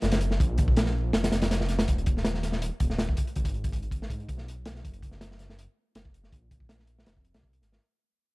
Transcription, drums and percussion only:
0.02 snare loud
0.02 closed hi-hat medium
0.12 snare loud
0.12 closed hi-hat medium
0.21 closed hi-hat medium
0.31 snare soft
0.40 kick medium
0.40 closed hi-hat medium
0.58 kick loud
0.58 closed hi-hat medium
0.68 kick loud
0.77 snare loud
0.77 closed hi-hat medium
0.86 snare medium
1.13 snare medium
1.13 closed hi-hat medium
1.24 snare loud
1.24 closed hi-hat medium
1.32 snare medium
1.32 closed hi-hat medium
1.42 snare loud
1.42 closed hi-hat medium
1.51 snare medium
1.51 closed hi-hat medium
1.61 snare medium
1.69 snare soft
1.69 closed hi-hat medium
1.79 snare loud
1.79 closed hi-hat medium
1.88 kick medium
1.88 closed hi-hat medium
1.98 closed hi-hat soft
2.06 kick loud
2.06 closed hi-hat medium
2.17 snare soft
2.24 snare loud
2.24 closed hi-hat medium
2.34 snare medium
2.43 snare soft
2.43 closed hi-hat medium
2.52 snare soft
2.62 closed hi-hat medium
2.80 kick medium
2.80 closed hi-hat medium
2.90 snare soft
2.99 snare loud
2.99 closed hi-hat medium
3.09 kick medium
3.17 kick medium
3.17 closed hi-hat medium
3.27 closed hi-hat soft
3.36 kick medium
3.36 closed hi-hat medium
3.45 kick loud
3.45 closed hi-hat medium
3.54 closed hi-hat soft
3.64 kick medium
3.64 closed hi-hat medium
3.73 kick medium
3.73 closed hi-hat medium
3.83 closed hi-hat soft
3.91 kick medium
3.91 closed hi-hat medium
4.02 snare medium
4.10 kick medium
4.10 closed hi-hat medium
4.20 closed hi-hat soft
4.29 kick medium
4.29 closed hi-hat medium
4.38 snare soft
4.48 closed hi-hat medium
4.66 snare loud
4.66 closed hi-hat medium
4.75 snare soft
4.85 kick loud
4.85 closed hi-hat medium
4.94 closed hi-hat soft
5.03 kick medium
5.03 closed hi-hat medium
5.11 snare soft
5.21 snare loud
5.21 closed hi-hat medium
5.31 snare medium
5.39 snare soft
5.39 closed hi-hat medium
5.49 snare soft
5.59 closed hi-hat medium
5.95 snare loud
5.95 closed hi-hat medium
6.05 kick medium
6.14 closed hi-hat medium
6.24 snare soft
6.32 kick medium
6.32 closed hi-hat medium
6.51 kick medium
6.51 closed hi-hat medium
6.60 kick medium
6.69 snare loud
6.69 closed hi-hat medium
6.79 snare soft
6.87 closed hi-hat medium
6.99 snare medium
7.06 snare medium
7.06 closed hi-hat medium
7.17 kick medium
7.25 closed hi-hat soft
7.34 snare medium
7.34 closed hi-hat medium
7.43 kick medium
7.53 closed hi-hat medium
7.62 snare soft
7.62 closed hi-hat medium
7.72 snare soft

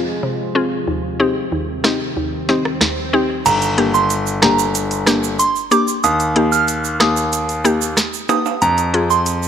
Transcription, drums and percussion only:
1.84 cross-stick medium
1.84 snare loud
2.49 snare medium
2.65 cross-stick medium
2.81 cross-stick medium
2.81 snare loud
3.46 closed hi-hat medium
3.46 crash medium
3.46 shaker medium
3.62 closed hi-hat medium
3.62 shaker soft
3.78 closed hi-hat medium
3.94 shaker medium
4.10 closed hi-hat medium
4.10 shaker medium
4.27 shaker soft
4.42 cross-stick medium
4.42 snare loud
4.42 closed hi-hat medium
4.59 shaker medium
4.75 closed hi-hat medium
4.75 shaker medium
4.91 closed hi-hat medium
4.91 shaker soft
5.06 cross-stick medium
5.06 snare loud
5.06 closed hi-hat medium
5.06 shaker medium
5.24 shaker medium
5.39 closed hi-hat medium
5.39 shaker medium
5.56 shaker medium
5.71 closed hi-hat medium
5.71 shaker medium
5.88 shaker medium
6.04 closed hi-hat medium
6.04 shaker medium
6.20 closed hi-hat medium
6.20 shaker soft
6.36 closed hi-hat medium
6.52 shaker medium
6.68 closed hi-hat medium
6.68 shaker medium
6.84 shaker soft
7.00 cross-stick medium
7.00 snare loud
7.00 closed hi-hat medium
7.17 shaker medium
7.33 closed hi-hat medium
7.33 shaker medium
7.49 closed hi-hat medium
7.49 shaker soft
7.65 closed hi-hat medium
7.65 shaker medium
7.82 shaker medium
7.97 cross-stick medium
7.97 snare loud
7.97 closed hi-hat medium
7.97 shaker medium
8.14 shaker medium
8.29 closed hi-hat medium
8.29 high timbale medium
8.29 shaker medium
8.46 high timbale medium
8.46 shaker medium
8.62 closed hi-hat medium
8.62 shaker medium
8.78 closed hi-hat soft
8.78 shaker medium
8.94 closed hi-hat medium
9.10 shaker medium
9.26 closed hi-hat medium
9.26 shaker medium
9.43 shaker medium

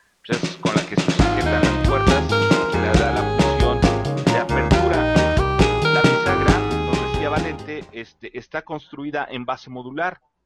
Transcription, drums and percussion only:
0.32 snare medium
0.43 snare soft
0.65 snare medium
0.76 snare medium
0.97 snare medium
1.08 snare medium
1.19 kick loud
1.19 snare loud
1.19 crash medium
1.41 closed hi-hat medium
1.63 snare loud
1.63 closed hi-hat medium
1.84 kick medium
1.84 closed hi-hat medium
2.07 kick medium
2.07 snare loud
2.07 closed hi-hat medium
2.29 closed hi-hat medium
2.41 snare soft
2.51 snare loud
2.51 closed hi-hat medium
2.72 closed hi-hat medium
2.94 kick loud
2.94 snare medium
2.94 closed hi-hat medium
3.16 closed hi-hat medium
3.39 snare loud
3.39 closed hi-hat medium
3.60 kick medium
3.60 closed hi-hat medium
3.82 kick medium
3.82 snare loud
3.82 closed hi-hat medium
4.05 closed hi-hat medium
4.16 snare soft
4.27 snare loud
4.27 closed hi-hat medium
4.49 closed hi-hat medium
4.71 kick loud
4.71 snare loud
4.71 closed hi-hat medium
4.93 closed hi-hat medium
5.16 snare medium
5.16 closed hi-hat medium
5.37 kick medium
5.37 closed hi-hat medium
5.59 kick medium
5.59 snare loud
5.59 closed hi-hat medium
5.82 closed hi-hat medium
5.93 snare soft
6.04 snare loud
6.04 closed hi-hat medium
6.26 closed hi-hat medium
6.48 kick loud
6.48 snare loud
6.48 closed hi-hat medium
6.71 closed hi-hat medium
6.93 snare medium
6.93 closed hi-hat medium
7.14 kick medium
7.14 closed hi-hat medium
7.36 kick medium
7.36 snare loud
7.36 closed hi-hat medium
7.59 closed hi-hat medium
7.81 snare loud
7.81 closed hi-hat medium
8.03 closed hi-hat medium

